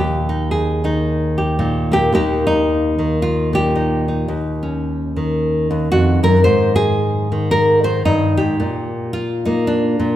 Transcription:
Already playing: D#2
0.00 G4
0.29 D#4
0.51 G#4
0.84 D#3 D#4
1.38 G4
1.59 A#2 D#4
1.92 A#3 G4
2.12 D#2 D#3 A#3 D#4 G4
2.47 D#4
2.98 D#3
3.22 F4
3.53 A#2 G4
3.76 D#4
4.08 D#4
4.28 D#2
4.63 C#4
5.16 D#3
5.71 D#2
5.92 F2 F#4
6.23 F#2 A#4
6.44 G#2 C5
6.76 G#4
7.32 D#3
7.51 A#4
7.84 D#3 C5
8.05 G2 D#4
8.37 G#2 G4
8.60 A#2
9.13 F4
9.45 A#3 D#4
9.67 D4
9.99 A#2

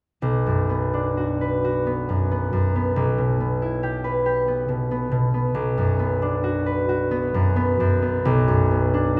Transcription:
0.22 B1
0.46 F#2
0.69 B3
0.94 D4
1.17 F#4
1.41 B4
1.64 F#4
1.87 B3
2.09 F#2
2.31 B3
2.53 F#2
2.76 B3
2.96 B1
3.18 B2
3.40 B3
3.62 E4
3.83 G4
4.04 B4
4.26 G4
4.48 B3
4.68 B2
4.91 B3
5.11 B2
5.34 B3
5.55 B1
5.78 F#2
5.99 B3
6.22 D4
6.44 F#4
6.66 B4
6.89 F#4
7.11 B3
7.34 F#2
7.56 B3
7.80 F#2
8.02 B3
8.25 B1
8.48 F#2
8.71 B3
8.94 D4

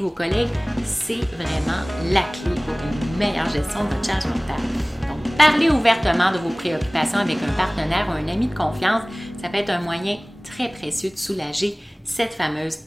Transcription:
0.31 G#1 D#3 G#3 B3 F#4, kick, ride
0.44 snare
0.55 D#4, kick, ride
0.67 G#3, snare
0.77 snare, ride
1.00 ride
1.12 snare
1.22 kick, ride
1.44 C#2 D#4, open hi-hat
1.56 kick
1.66 snare, ride
1.79 ride
1.89 G#3, ride
2.11 G#4, kick, ride
2.23 G#3, ride
2.35 ride
2.46 D#2 D#4, kick
2.56 D#1, snare, ride
2.68 G#3, snare
2.78 G#3, ride
2.91 snare
3.01 snare, ride
3.13 snare
3.23 G#4, snare, ride
3.36 snare
3.45 G#3, snare, ride
3.58 F#3, kick
3.68 G#3, ride
3.80 G#1 B3
3.90 E3 F#3 A#3 C#4 F#4, kick, ride
4.03 snare
4.13 C#4, kick, ride
4.24 D#2 F#3, snare
4.35 D#1, snare, ride
4.58 snare, ride
4.64 snare, ride
4.69 snare, ride
4.75 snare, ride
4.80 kick, ride
5.02 C#4, kick, ride
5.25 snare, ride
5.36 ride
5.47 F#3, snare, ride
5.58 snare, ride
5.70 kick, ride
5.81 ride
5.92 ride
6.03 kick
6.14 snare, ride
6.26 snare
6.37 ride
6.49 snare
6.59 ride
6.81 kick, ride
6.93 snare
7.03 snare, ride
7.15 snare, ride
7.25 snare, ride
7.32 snare, ride
7.37 snare, ride
7.43 snare, ride
7.48 G#1 D#3 G#3 B3 F#4, kick, crash

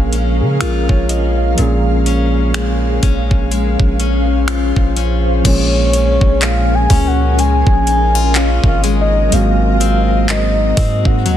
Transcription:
Already playing: A#1 A#2 F3 G#3 A#3 C#4 G#4 A#4 F5
0.13 C#4, closed hi-hat
0.41 C#3 G#4
0.61 A#1 F4 A#4, finger snap, closed hi-hat
0.89 A#1 C#5, kick
1.09 C#4 D#5, closed hi-hat
1.38 F5
1.55 A#2 F3 G#3 A#3 C#4 G#4, closed hi-hat
1.59 A#1 C#4 G#4
2.06 C#4, closed hi-hat
2.54 G#3, finger snap, closed hi-hat
3.03 A#1 C#4, kick, closed hi-hat
3.31 kick
3.51 G#3 C5, closed hi-hat
3.80 A#1, kick
4.00 C#4, closed hi-hat
4.48 F4, finger snap, closed hi-hat
4.76 A#1, kick
4.96 C#4, closed hi-hat
5.42 A#1 A#2 F3 G#3 A#3 C#4 G#4 A#4 C#5 G#5, kick, closed hi-hat, crash
5.47 C#4 G#4
5.93 C#4, closed hi-hat
6.21 A#1, kick
6.42 F5, clap, closed hi-hat
6.75 G#5
6.90 C#2 C#4, kick, open hi-hat
7.07 F#5
7.38 G#3 D#5 G#5, closed hi-hat
7.67 A#1, kick
7.87 D#4, closed hi-hat
8.15 F4
8.35 C#4 F5, clap, closed hi-hat
8.64 G#1, kick
8.68 F5
8.84 G#3, closed hi-hat
9.01 D#5
9.29 G#1 G#2 F#3 G#3 A#3 C4 F#4 D#5, closed hi-hat
9.33 C4 F#4 F5
9.80 C4, closed hi-hat
10.29 D#5, clap, closed hi-hat
10.77 G#2 C4, kick, open hi-hat
11.05 F#5, kick
11.26 D#2 F#3, closed hi-hat

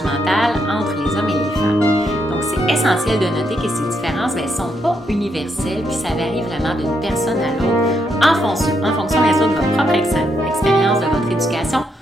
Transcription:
Already playing: D#3 D#4 A#4 D#5
0.03 G2 D#5 D#6, concert bass drum, snare
0.29 G3 D#4 A#4 F5 F6
0.42 snare
0.54 G2 D#5 D#6, concert bass drum, snare
0.80 G3 D#4 A#4 D5 D6, snare
1.04 G2 D#4 D#5 D#6, concert bass drum, snare
1.31 G3 D#4 A#4, snare
1.43 snare
1.55 G#2 D#3 D#4 G#4 C5 D#5 C6, concert bass drum, snare, crash
1.80 C4 D#4 G#4 F5 F6, snare
2.06 D#2 D#3 D#4 G#4 D#5 D#6, concert bass drum, snare
2.31 C4 D#4 G#4 D#5 D#6
2.44 snare
2.56 A2 D#3 C4 F#4 C5 F#5 F#6, concert bass drum, snare
2.81 C4 D#4 F#4, snare
2.96 D5 D6
3.06 A2 D#3 C4 D#4 C5 C6, concert bass drum, snare
3.32 C4 D#4 F#4, snare
3.44 D#5 D#6, snare
3.57 A#2 F3 A#3 D4 D5 F5 D6, concert bass drum, snare
3.83 A#3 F4, snare
4.07 F2, concert bass drum, snare
4.33 A#3 F4
4.46 snare
4.58 A#2 A#4, concert bass drum, snare
4.83 A#3 F4
5.08 F2, concert bass drum, snare
5.33 A#3 F4
5.58 D#2 G3 G4 A#4 D#5, concert bass drum, snare, crash
5.83 C4 G4 C5 D#5, snare
6.08 A#1 F3 A#3 A#4 D#5, concert bass drum, snare
6.33 A#3 G4 A#4 D#5
6.47 snare
6.59 D#2 D#3 C4 C5, concert bass drum, snare
6.84 A#3 G4 A#4 D#5, snare
7.08 A#1 G3 A#3 A#4 D#5, concert bass drum, snare
7.34 C4 G4 C5 D#5, snare
7.47 snare
7.59 G2 F3 A#3 A#4 D#5, concert bass drum, snare
7.85 D#3 G4 D#5, snare
8.08 G2 G3 D#4 A#4 D#5, concert bass drum, snare
8.33 F4 G4 D#5 F5
8.48 snare
8.59 G2 D#3 D#4 A#4 D#5, concert bass drum, snare
8.85 D4 G4 D5 D#5, snare
9.10 G2 D#4 A#4 D#5, concert bass drum, snare
9.35 G4 D#5, snare
9.49 snare
9.60 G#2 F3 C4 G#4 C5 D#5, concert bass drum, snare, crash
9.85 F4 G#4 C5 D#5 F5, snare
10.11 D#2 D#4 G#4 D#5, concert bass drum, snare
10.36 D#4 G#4 C5 D#5
10.50 snare
10.60 A#2 D#3 G4 D#5 G5, concert bass drum, snare
10.85 G4 A#4 C5 D#5, snare
10.99 D#4 D#5
11.12 A#2 G3 D4 G#4 B4 D5, concert bass drum, snare
11.37 F3 F4 G#4 B4, snare
11.51 snare
11.62 D#2 G3 D#4 G4 A#4 D#5, concert bass drum, snare

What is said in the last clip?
mentale entre les hommes et les femmes. Donc, c'est essentiel de noter que ces différences ne ben, sont pas universelles, puis ça varie vraiment d'une personne à l'autre en fonction, en fonction bien sûr de votre propre expérience, de votre éducation,